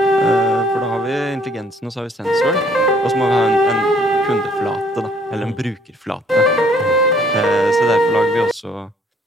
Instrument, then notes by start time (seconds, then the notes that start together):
horsehead fiddle
Already playing: G4
2.25 A#4
2.41 C5
2.55 D5
2.64 D5
2.75 C5
2.88 G4
3.75 G#4
3.98 G4
4.24 G#4
4.47 G4
6.30 C5
6.46 D5
6.58 A#4
6.70 C5
6.83 C5
7.16 D5
7.43 A#4
8.42 C5